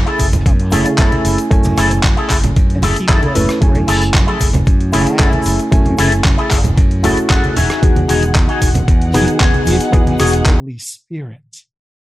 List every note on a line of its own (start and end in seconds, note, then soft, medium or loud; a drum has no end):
0.00 0.69 A3 medium
0.00 0.69 C#4 medium
0.00 0.69 E4 medium
0.00 0.70 G#5 medium
0.06 0.26 E4 medium
0.06 0.26 G#4 medium
0.06 0.27 A4 medium
0.06 closed hi-hat soft
0.19 0.41 F#1 medium
0.19 kick medium
0.19 open hi-hat medium
0.19 shaker medium
0.32 closed hi-hat soft
0.32 high conga medium
0.32 low conga medium
0.32 shaker medium
0.45 0.74 F#2 medium
0.45 muted clean electric guitar stroke soft
0.45 kick loud
0.45 closed hi-hat soft
0.45 shaker soft
0.60 closed hi-hat soft
0.71 0.83 F#1 medium
0.71 0.95 A3 medium
0.71 0.95 C#4 medium
0.71 0.85 E4 loud
0.71 0.96 E4 medium
0.71 0.86 G#4 medium
0.71 0.96 G#4 medium
0.71 0.86 A4 loud
0.71 open hi-hat loud
0.71 high conga medium
0.71 shaker loud
0.85 muted picked electric bass stroke soft
0.85 closed hi-hat medium
0.85 shaker medium
0.98 1.09 F#2 medium
0.98 1.48 A3 medium
0.98 1.48 C#4 medium
0.98 1.38 E4 medium
0.98 1.48 E4 medium
0.98 1.38 G#4 medium
0.98 1.39 A4 medium
0.98 1.48 G#5 medium
0.98 kick loud
0.98 clap loud
0.98 closed hi-hat medium
0.98 shaker soft
1.12 closed hi-hat soft
1.12 high conga medium
1.25 1.36 F#1 medium
1.25 open hi-hat medium
1.25 shaker medium
1.38 closed hi-hat medium
1.38 shaker medium
1.51 1.73 F#2 medium
1.51 3.32 A3 medium
1.51 3.32 C#4 medium
1.51 3.33 E4 medium
1.51 3.33 G#5 medium
1.51 kick loud
1.51 closed hi-hat soft
1.51 shaker soft
1.65 closed hi-hat soft
1.65 high conga loud
1.77 1.99 F#1 medium
1.77 1.91 E4 loud
1.77 1.91 G#4 loud
1.77 1.91 A4 loud
1.77 cross-stick medium
1.77 open hi-hat loud
1.77 shaker medium
1.91 closed hi-hat medium
1.91 shaker soft
2.03 2.15 F#2 medium
2.03 muted clean electric guitar stroke soft
2.03 kick loud
2.03 clap loud
2.03 closed hi-hat soft
2.03 high conga medium
2.03 shaker soft
2.17 2.36 E4 medium
2.17 2.37 G#4 medium
2.17 2.37 A4 medium
2.17 closed hi-hat soft
2.30 2.52 F#1 loud
2.30 kick medium
2.30 clap medium
2.30 open hi-hat medium
2.30 shaker medium
2.44 closed hi-hat soft
2.44 high conga medium
2.44 low conga loud
2.44 shaker medium
2.56 2.84 F#2 medium
2.56 muted clean electric guitar stroke soft
2.56 kick loud
2.56 closed hi-hat soft
2.56 shaker soft
2.70 closed hi-hat soft
2.82 2.94 F#1 medium
2.82 2.96 E4 loud
2.82 2.96 G#4 medium
2.82 2.97 A4 loud
2.82 open hi-hat loud
2.82 high conga medium
2.82 low conga medium
2.82 shaker medium
2.96 muted picked electric bass stroke soft
2.96 closed hi-hat soft
2.96 shaker soft
3.08 3.20 F#2 medium
3.08 3.48 E4 medium
3.08 3.49 G#4 medium
3.08 3.49 A4 medium
3.08 kick loud
3.08 clap loud
3.08 closed hi-hat medium
3.08 shaker soft
3.23 closed hi-hat soft
3.23 high conga medium
3.35 3.46 F#1 medium
3.35 3.58 A3 medium
3.35 3.59 C#4 medium
3.35 3.59 E4 medium
3.35 3.59 B4 medium
3.35 open hi-hat medium
3.35 low conga medium
3.35 shaker medium
3.49 cross-stick medium
3.49 closed hi-hat medium
3.49 shaker medium
3.61 3.83 F#2 loud
3.61 4.90 A3 medium
3.61 4.90 C#4 medium
3.61 4.91 E4 medium
3.61 4.91 G#5 medium
3.61 kick loud
3.61 closed hi-hat soft
3.61 shaker soft
3.75 closed hi-hat soft
3.75 high conga medium
3.87 4.10 F#1 medium
3.87 4.01 E4 loud
3.87 4.02 G#4 loud
3.87 4.02 A4 loud
3.87 open hi-hat loud
3.87 shaker medium
4.01 closed hi-hat soft
4.01 shaker soft
4.14 4.25 F#2 medium
4.14 muted clean electric guitar stroke soft
4.14 kick loud
4.14 clap loud
4.14 closed hi-hat soft
4.14 high conga medium
4.14 shaker soft
4.27 4.47 E4 medium
4.27 4.47 G#4 medium
4.27 4.48 A4 medium
4.27 closed hi-hat soft
4.40 4.62 F#1 loud
4.40 kick medium
4.40 open hi-hat medium
4.40 shaker medium
4.53 closed hi-hat soft
4.53 high conga loud
4.53 low conga medium
4.53 shaker soft
4.66 4.95 F#2 medium
4.66 muted clean electric guitar stroke soft
4.66 kick loud
4.66 closed hi-hat soft
4.66 shaker soft
4.81 closed hi-hat soft
4.92 5.04 F#1 medium
4.92 5.16 A3 medium
4.92 5.16 C#4 medium
4.92 5.06 E4 loud
4.92 5.17 E4 medium
4.92 5.07 G#4 loud
4.92 5.17 G#4 medium
4.92 5.07 A4 loud
4.92 open hi-hat loud
4.92 high conga medium
4.92 shaker medium
5.06 muted picked electric bass stroke soft
5.06 closed hi-hat soft
5.06 shaker soft
5.19 5.31 F#2 medium
5.19 5.69 A3 medium
5.19 5.69 C#4 medium
5.19 5.59 E4 medium
5.19 5.69 E4 medium
5.19 5.59 G#4 medium
5.19 5.60 A4 medium
5.19 5.69 G#5 medium
5.19 kick loud
5.19 clap loud
5.19 closed hi-hat soft
5.19 shaker soft
5.33 closed hi-hat soft
5.33 high conga loud
5.45 5.57 F#1 medium
5.45 open hi-hat medium
5.45 shaker medium
5.59 closed hi-hat soft
5.59 shaker soft
5.71 5.94 F#2 medium
5.71 7.01 A3 medium
5.71 7.01 C#4 medium
5.71 7.02 E4 medium
5.71 7.02 G#5 loud
5.71 kick loud
5.71 closed hi-hat soft
5.71 shaker soft
5.85 closed hi-hat soft
5.85 high conga medium
5.98 6.20 F#1 medium
5.98 6.12 E4 loud
5.98 6.12 G#4 loud
5.98 6.12 A4 loud
5.98 cross-stick medium
5.98 open hi-hat loud
5.98 shaker medium
6.12 closed hi-hat soft
6.12 shaker medium
6.24 6.36 F#2 medium
6.24 muted clean electric guitar stroke soft
6.24 kick loud
6.24 clap loud
6.24 closed hi-hat soft
6.24 high conga medium
6.24 shaker soft
6.37 6.57 E4 medium
6.37 6.58 G#4 medium
6.37 6.58 A4 medium
6.37 closed hi-hat soft
6.51 6.73 F#1 loud
6.51 kick medium
6.51 clap medium
6.51 open hi-hat medium
6.51 shaker medium
6.64 closed hi-hat soft
6.64 high conga medium
6.64 low conga medium
6.64 shaker soft
6.77 7.05 F#2 loud
6.77 muted clean electric guitar stroke soft
6.77 kick loud
6.77 closed hi-hat soft
6.77 shaker soft
6.91 closed hi-hat soft
7.03 7.15 F#1 medium
7.03 7.55 A3 medium
7.03 7.55 C#4 medium
7.03 7.17 E4 loud
7.03 7.55 E4 medium
7.03 7.55 F#4 medium
7.03 7.17 G#4 medium
7.03 7.18 A4 loud
7.03 open hi-hat loud
7.03 high conga medium
7.03 low conga medium
7.03 shaker medium
7.17 muted picked electric bass stroke soft
7.17 closed hi-hat soft
7.17 shaker soft
7.29 7.41 F#2 medium
7.29 7.55 E4 medium
7.29 7.56 G#4 medium
7.29 7.57 A4 medium
7.29 7.55 F#5 medium
7.29 kick loud
7.29 clap loud
7.29 closed hi-hat soft
7.29 shaker soft
7.44 closed hi-hat soft
7.44 high conga medium
7.56 7.67 E1 medium
7.56 7.98 D#4 medium
7.56 7.99 F#4 medium
7.56 7.99 G#4 medium
7.56 7.81 E5 medium
7.56 open hi-hat medium
7.56 low conga medium
7.56 shaker medium
7.70 cross-stick medium
7.70 closed hi-hat medium
7.70 shaker soft
7.82 8.04 E2 medium
7.82 9.11 D#3 medium
7.82 9.11 B3 medium
7.82 10.60 D#4 medium
7.82 9.11 F#4 medium
7.82 10.60 G#4 medium
7.82 9.12 G#4 medium
7.82 10.60 F#5 medium
7.82 kick loud
7.82 closed hi-hat soft
7.82 shaker soft
7.96 closed hi-hat soft
7.96 high conga medium
8.08 8.31 E1 medium
8.08 8.22 D#4 loud
8.08 8.23 F#4 medium
8.08 8.23 G#4 loud
8.08 open hi-hat loud
8.08 shaker medium
8.23 closed hi-hat soft
8.23 shaker medium
8.34 8.46 E2 medium
8.34 kick loud
8.34 clap loud
8.34 closed hi-hat soft
8.34 high conga medium
8.34 shaker soft
8.48 8.68 D#4 medium
8.48 8.69 F#4 medium
8.48 8.69 G#4 medium
8.48 closed hi-hat soft
8.62 8.83 E1 loud
8.62 kick medium
8.62 open hi-hat medium
8.62 shaker loud
8.74 closed hi-hat soft
8.74 high conga medium
8.74 low conga medium
8.74 shaker soft
8.87 9.16 E2 medium
8.87 muted clean electric guitar stroke soft
8.87 kick loud
8.87 closed hi-hat soft
8.87 shaker soft
9.02 closed hi-hat soft
9.14 9.25 E1 medium
9.14 9.37 B3 medium
9.14 9.27 D#4 loud
9.14 9.38 D#4 medium
9.14 9.28 F#4 medium
9.14 9.38 F#4 medium
9.14 9.38 G#4 loud
9.14 9.28 G#4 loud
9.14 open hi-hat loud
9.14 high conga medium
9.14 shaker medium
9.27 muted picked electric bass stroke soft
9.27 closed hi-hat soft
9.27 shaker soft
9.40 9.52 E2 medium
9.40 9.90 B3 medium
9.40 9.80 D#4 medium
9.40 9.90 D#4 medium
9.40 9.80 F#4 medium
9.40 9.90 F#4 medium
9.40 9.90 G#4 medium
9.40 9.81 G#4 medium
9.40 kick loud
9.40 clap loud
9.40 closed hi-hat soft
9.40 shaker soft
9.54 closed hi-hat soft
9.54 high conga medium
9.66 9.78 E1 medium
9.66 open hi-hat medium
9.66 shaker medium
9.80 closed hi-hat medium
9.80 shaker medium
9.92 10.15 E2 loud
9.92 10.60 B3 medium
9.92 10.60 D#4 medium
9.92 10.60 F#4 medium
9.92 10.60 G#4 loud
9.92 kick loud
9.92 closed hi-hat soft
9.92 shaker soft
10.07 closed hi-hat soft
10.07 high conga medium
10.19 10.41 E1 medium
10.19 10.33 D#4 loud
10.19 10.33 F#4 medium
10.19 10.33 G#4 loud
10.19 cross-stick medium
10.19 open hi-hat loud
10.19 shaker medium
10.33 closed hi-hat soft
10.33 shaker soft
10.45 10.57 E2 medium
10.45 muted clean electric guitar stroke soft
10.45 kick loud
10.45 clap loud
10.45 closed hi-hat soft
10.45 high conga medium
10.45 shaker soft